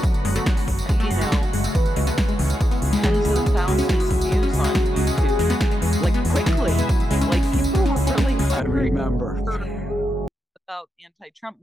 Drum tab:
CC |----------------|----------------|----------------|----------------|
HH |xxoxxooxxxo-xxox|xxoxxxoxxxoxxxox|xxoxxooxxxoxxxox|xxoxxxoxxxoxxxox|
TB |xx-xxx-xxx-xxx-x|xx-xxx-xxx-xxx-x|xx-xxx-xxx-xxx-x|xx-xxx-xxx-xxx-x|
SD |---oo-------o---|---oo-------o---|----o-------o---|---oo-------o---|
BD |o---o-o-o---o---|o---o---o---o---|o---o-o-o---o---|o---o---o---o---|

CC |----------------|x---------------|
HH |xxoxxooxxxoxxxox|----------------|
TB |xx-xxx-xxx-xxx-x|----------------|
SD |---oo----o--o---|----------------|
BD |o---o-o-o---o---|----------------|